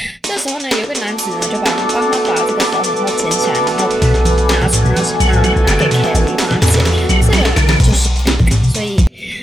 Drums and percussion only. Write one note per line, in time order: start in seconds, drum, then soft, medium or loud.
0.24 kick loud
0.24 ride medium
0.24 shaker soft
0.36 snare soft
0.36 shaker soft
0.48 ride medium
0.48 shaker medium
0.60 ride soft
0.60 shaker soft
0.71 snare loud
0.71 ride medium
0.71 shaker soft
0.84 kick medium
0.84 shaker soft
0.95 snare soft
0.95 ride medium
0.95 shaker medium
1.07 shaker soft
1.18 ride medium
1.18 shaker soft
1.31 shaker soft
1.42 kick medium
1.42 ride medium
1.42 shaker medium
1.55 shaker soft
1.66 snare loud
1.66 ride medium
1.66 shaker soft
1.78 snare medium
1.78 shaker soft
1.89 kick medium
1.89 ride medium
1.89 shaker medium
2.02 shaker soft
2.13 kick loud
2.13 ride medium
2.13 shaker soft
2.25 snare soft
2.25 shaker soft
2.36 ride medium
2.36 shaker medium
2.49 kick medium
2.49 shaker soft
2.60 snare loud
2.60 open hi-hat medium
2.60 shaker soft
2.72 snare soft
2.72 shaker soft
2.84 ride medium
2.84 shaker medium
2.96 shaker soft
3.07 ride medium
3.07 shaker soft
3.20 kick medium
3.20 shaker soft
3.31 kick medium
3.31 ride medium
3.31 shaker medium
3.43 snare soft
3.43 shaker soft
3.55 ride medium
3.55 shaker soft
3.67 kick medium
3.67 ride medium
3.67 shaker soft
3.78 snare soft
3.78 shaker medium
3.91 ride medium
3.91 shaker soft
4.02 kick loud
4.02 ride medium
4.02 shaker soft
4.14 snare soft
4.14 shaker soft
4.25 ride medium
4.25 high conga loud
4.25 shaker medium
4.38 ride soft
4.38 shaker soft
4.49 snare loud
4.49 ride medium
4.49 shaker soft
4.62 kick medium
4.62 high conga medium
4.62 shaker soft
4.73 snare soft
4.73 ride medium
4.73 shaker medium
4.85 low conga medium
4.85 shaker soft
4.96 ride medium
4.96 high conga medium
4.96 shaker soft
5.09 shaker soft
5.20 ride medium
5.20 shaker medium
5.32 high conga medium
5.32 shaker soft
5.44 kick medium
5.44 ride medium
5.44 shaker soft
5.56 shaker soft
5.67 snare loud
5.67 ride medium
5.67 shaker medium
5.79 snare soft
5.79 high conga medium
5.79 shaker soft
5.91 kick loud
5.91 ride medium
5.91 shaker soft
6.04 snare soft
6.04 shaker soft
6.14 ride medium
6.14 high conga loud
6.14 shaker medium
6.27 kick medium
6.27 shaker soft
6.38 snare loud
6.38 open hi-hat medium
6.38 shaker soft
6.50 snare medium
6.50 high conga medium
6.50 shaker soft
6.62 snare medium
6.62 ride medium
6.62 shaker medium
6.68 snare medium
6.68 ride medium
6.74 snare medium
6.74 ride medium
6.74 low conga medium
6.74 shaker soft
6.80 snare medium
6.80 ride medium
6.85 snare loud
6.85 ride medium
6.85 high conga medium
6.85 shaker soft
6.98 kick medium
6.98 shaker soft
7.09 snare soft
7.09 ride medium
7.09 shaker medium
7.21 high conga medium
7.21 shaker soft
7.33 snare loud
7.33 ride medium
7.33 shaker soft
7.45 snare loud
7.45 ride medium
7.45 shaker soft
7.56 snare loud
7.56 ride medium
7.56 shaker medium
7.69 snare loud
7.69 ride medium
7.69 high conga medium
7.69 shaker soft
7.80 kick loud
7.80 crash medium
7.80 ride medium
7.80 shaker soft
7.92 snare soft
7.92 shaker soft
8.04 ride medium
8.04 shaker medium
8.16 ride soft
8.16 shaker soft
8.27 snare loud
8.27 ride medium
8.27 shaker soft
8.39 kick loud
8.39 high conga loud
8.39 shaker soft
8.51 snare soft
8.51 ride medium
8.51 shaker medium
8.63 shaker soft
8.74 ride medium
8.74 low conga medium
8.74 shaker soft
8.87 shaker soft
8.98 kick medium
8.98 ride medium
8.98 high conga medium
8.98 shaker medium